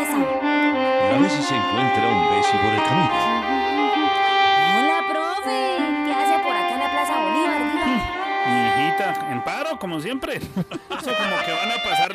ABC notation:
X:1
M:3/4
L:1/16
Q:1/4=90
K:none
V:1 name="Violin"
C2 D2 C2 D2 F2 G2 | _A2 G2 _E2 F2 G2 A G- | G6- G z C2 D2 | G2 F2 F2 _E2 D2 F2 |
G8 z4 | z6 _e d f3 g |]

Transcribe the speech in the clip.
esa. La Bessie se encuentra un Bessie por el camino. Hola, profe. ¿Qué hace por acá en la Plaza Bolívar? Diga. Mi hijita, en paro, como siempre. Eso como que van a pasar